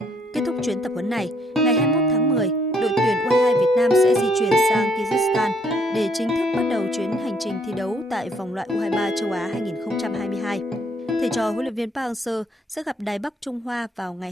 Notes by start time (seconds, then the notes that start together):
Already playing: G#4
0.00 G#3
0.35 B3
0.58 E2
1.17 G#3
1.56 D#4
1.77 B2 D#3
2.37 D#3
2.74 G4
2.97 B2 A4
3.30 B4
3.55 D#3
3.91 F#4
4.16 A2 G4
4.51 A4
4.75 A3
5.11 G4
5.35 E2 A4
5.64 D#4
5.71 E4
5.94 A3
6.29 E4
6.53 E2 B3
7.12 G#3
7.50 B3
7.72 E2
8.32 G#3
8.70 E4
8.92 E2 G#4
9.53 G#3
9.90 B3
10.14 E2
10.72 G#3
11.09 E4
11.31 E2 E4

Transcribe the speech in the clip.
Kết thúc chuyến tập huấn này, ngày 21 tháng 10, đội tuyển U22 Việt Nam sẽ di chuyển sang Kyrgyzstan để chính thức bắt đầu chuyến hành trình thi đấu tại vòng loại U23 châu Á 2022. Thầy trò huấn luyện viên Park Hang-seo sẽ gặp Đài Bắc Trung Hoa vào ngày